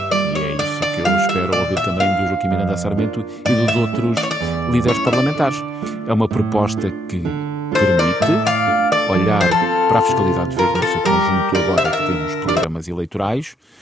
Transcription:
0.11 0.49 G3 soft
0.11 0.50 A#3 soft
0.11 0.50 F4 soft
0.11 0.35 D5 medium
0.35 0.57 C#5 medium
0.59 1.05 D3 medium
0.59 0.81 D5 medium
0.82 1.05 D5 medium
1.05 1.44 G3 soft
1.05 1.45 A#3 soft
1.05 1.45 F4 medium
1.05 1.28 F5 medium
1.29 1.52 E5 medium
1.53 2.00 A#2 medium
1.53 1.75 D5 medium
1.77 1.99 E5 medium
2.00 2.39 A#3 soft
2.00 2.40 D4 soft
2.00 2.40 F4 soft
2.00 3.16 F5 medium
2.50 2.96 F2 medium
2.97 3.35 A#3 soft
2.97 3.36 D4 soft
2.97 3.35 F4 soft
3.45 3.91 A2 medium
3.45 3.68 D5 medium
3.68 4.12 E5 medium
3.92 4.31 A3 soft
3.92 4.30 C#4 soft
3.92 4.31 E4 soft
4.17 4.23 D5 medium
4.23 4.30 C#5 medium
4.31 4.84 D5 medium
4.40 4.86 E2 medium
4.86 5.24 A3 soft
4.86 5.25 C#4 soft
4.86 5.25 E4 soft
4.86 5.03 C#5 medium
5.07 5.12 E5 medium
5.13 6.74 D5 medium
5.35 5.81 D3 medium
5.82 6.20 A3 soft
5.82 6.20 D4 soft
5.82 6.20 F4 soft
6.31 6.76 A2 medium
6.77 7.15 A3 soft
6.77 7.15 D4 soft
6.77 7.16 F4 soft
7.25 7.71 D3 medium
7.71 8.10 A3 soft
7.71 8.10 D4 soft
7.71 8.10 F4 medium
7.71 7.95 A4 medium
7.71 7.98 C5 medium
7.97 8.19 A#4 medium
7.97 8.20 D5 medium
8.20 8.66 A2 medium
8.20 8.43 A4 medium
8.20 8.43 E5 loud
8.44 8.88 D5 medium
8.44 8.90 F5 loud
8.67 9.05 A3 soft
8.67 9.06 D4 soft
8.67 9.06 F4 medium
8.92 9.37 A4 medium
8.92 9.41 D5 medium
9.15 9.61 F3 medium
9.41 9.51 A4 medium
9.41 9.51 C5 medium
9.51 10.43 F4 medium
9.51 10.42 A4 medium
9.61 10.00 C4 soft
9.61 10.00 F4 soft
9.61 10.00 A4 soft
10.09 10.56 C3 medium
10.56 10.95 C4 soft
10.56 10.95 F4 soft
10.56 10.75 F4 medium
10.56 10.95 A4 soft
10.56 10.74 A#4 medium
10.75 10.82 G4 medium
10.75 10.81 A#4 medium
10.82 11.04 F4 medium
10.82 11.04 A4 medium
11.05 11.51 G3 medium
11.05 11.50 G4 medium
11.05 11.50 A#4 medium
11.52 11.90 D4 soft
11.52 11.90 G4 soft
11.52 11.91 A#4 medium
11.52 11.76 A#4 medium
11.52 11.76 D5 medium
11.77 11.83 C5 medium
11.77 11.84 E5 loud
11.85 11.91 D5 medium
11.85 11.91 F5 medium
11.90 12.43 A#4 medium
11.90 12.45 E5 medium
11.99 12.46 D3 medium
12.47 12.64 D4 soft
12.47 12.64 G4 soft
12.47 12.54 A#4 medium
12.47 12.64 A#4 soft
12.47 12.55 D5 medium
12.54 12.61 C5 medium
12.54 12.63 E5 medium
12.61 12.64 A#4 medium

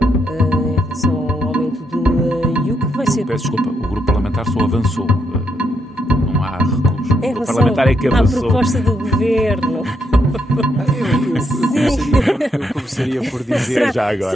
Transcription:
0.01 taiko medium
0.01 taiko high medium
0.01 high woodblock soft
0.15 taiko low-mid medium
0.27 high woodblock soft
0.40 taiko low-mid medium
0.40 taiko high medium
0.40 high woodblock soft
0.52 taiko low-mid medium
0.52 taiko high medium
0.52 high woodblock medium
0.65 taiko low-mid medium
0.77 taiko low-mid medium
0.77 high woodblock soft
0.91 taiko high medium
0.91 high woodblock soft
1.03 taiko low-mid loud
1.03 taiko high medium
1.03 high woodblock soft
1.29 taiko low-mid medium
1.29 high woodblock soft
1.41 taiko low-mid medium
1.41 taiko high medium
1.41 high woodblock soft
1.54 taiko high medium
1.54 high woodblock medium
1.93 taiko high medium
1.93 high woodblock soft
2.05 taiko medium
2.05 taiko high medium
2.05 high woodblock soft
2.17 taiko mid medium
2.31 high woodblock soft
2.43 taiko mid medium
2.43 taiko high medium
2.43 high woodblock soft
2.56 taiko mid medium
2.56 taiko high medium
2.56 high woodblock medium
2.70 taiko mid medium
2.81 taiko mid medium
2.81 high woodblock soft
2.94 taiko high soft
2.94 high woodblock soft
3.07 taiko mid medium
3.07 taiko high medium
3.07 high woodblock medium
3.32 taiko mid medium
3.32 high woodblock soft
3.45 taiko mid medium
3.45 taiko high soft
3.45 high woodblock soft
3.58 taiko high medium
3.58 high woodblock medium
3.84 taiko medium
3.84 high woodblock soft
3.96 taiko high soft
3.96 high woodblock soft
4.08 taiko loud
4.08 taiko low-mid medium
4.08 taiko high medium
4.08 high woodblock medium
4.34 taiko low-mid medium
4.34 high woodblock soft
4.46 taiko low-mid medium
4.46 taiko high medium
4.46 high woodblock soft
4.59 taiko low-mid medium
4.59 taiko high medium
4.59 high woodblock medium
4.72 taiko low-mid medium
4.84 taiko low-mid medium
4.84 high woodblock soft
4.96 taiko high soft
4.96 high woodblock soft
5.09 taiko low-mid loud
5.09 taiko high medium
5.09 high woodblock soft
5.35 taiko low-mid loud
5.47 taiko high soft
5.47 high woodblock soft
5.60 taiko high medium
5.60 high woodblock medium
5.97 taiko high medium
5.97 high woodblock soft
6.09 taiko medium
6.09 taiko low-mid medium
6.09 taiko mid medium
6.09 taiko high medium
6.09 high woodblock medium
6.22 taiko low-mid medium
6.22 taiko mid medium
6.34 taiko low-mid medium
6.34 taiko mid medium
6.34 high woodblock soft
6.47 high woodblock soft
6.59 taiko low-mid medium
6.59 taiko mid medium
6.59 taiko high medium
6.59 high woodblock medium
6.72 taiko low-mid medium
6.72 taiko mid medium
6.85 taiko low-mid medium
6.85 taiko mid loud
6.85 high woodblock soft
6.98 taiko high soft
6.98 high woodblock soft
7.10 taiko low-mid loud
7.10 taiko mid medium
7.10 taiko high medium
7.10 high woodblock soft
7.36 high woodblock soft
7.48 taiko high medium
7.48 high woodblock soft
7.60 taiko low-mid medium
7.60 taiko mid medium
7.60 taiko high medium
7.60 high woodblock soft
7.86 taiko medium
7.86 taiko low-mid medium
7.86 taiko mid loud
7.86 high woodblock soft
7.98 taiko high medium
7.98 high woodblock soft
8.11 taiko loud
8.11 taiko high medium
8.11 high woodblock soft
8.24 taiko low-mid medium
8.37 high woodblock soft
8.49 taiko low-mid medium
8.49 taiko high medium
8.49 high woodblock soft
8.62 taiko low-mid medium
8.62 taiko high medium
8.62 high woodblock medium
8.74 taiko low-mid medium
8.87 taiko low-mid medium
8.87 high woodblock soft
9.00 taiko high medium
9.00 high woodblock soft
9.12 taiko low-mid loud
9.12 taiko high medium
9.12 high woodblock soft
9.38 taiko low-mid medium
9.38 high woodblock soft
9.50 taiko low-mid medium
9.50 taiko high soft
9.50 high woodblock soft
9.63 taiko high medium
9.63 high woodblock medium
9.88 high woodblock soft
10.01 taiko high soft
10.01 high woodblock soft
10.13 taiko medium
10.13 taiko high medium
10.13 high woodblock medium
10.25 taiko mid medium
10.39 high woodblock soft
10.50 taiko mid medium
10.50 taiko high medium
10.50 high woodblock soft
10.63 taiko mid medium
10.63 taiko high medium
10.63 high woodblock medium
10.76 taiko mid medium
10.88 taiko mid loud
10.88 high woodblock soft
11.00 taiko high soft
11.00 high woodblock soft
11.12 taiko mid medium
11.12 taiko high medium
11.12 high woodblock soft
11.38 taiko mid medium
11.38 high woodblock soft
11.50 taiko mid medium
11.50 taiko high soft
11.50 high woodblock soft
11.63 taiko high medium
11.63 high woodblock medium
11.88 taiko medium
11.88 high woodblock soft
12.00 taiko high soft
12.00 high woodblock soft
12.13 taiko medium
12.13 taiko low-mid medium
12.13 taiko high medium
12.13 high woodblock medium

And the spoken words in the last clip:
em relação ao aumento do uh, IUC, vai Eu ser. Peço desculpa, o grupo parlamentar só avançou, uh, não há recurso. O em grupo parlamentar é que avançou. A proposta do governo. eu, eu, eu, começaria, eu, começaria, por dizer será, já agora.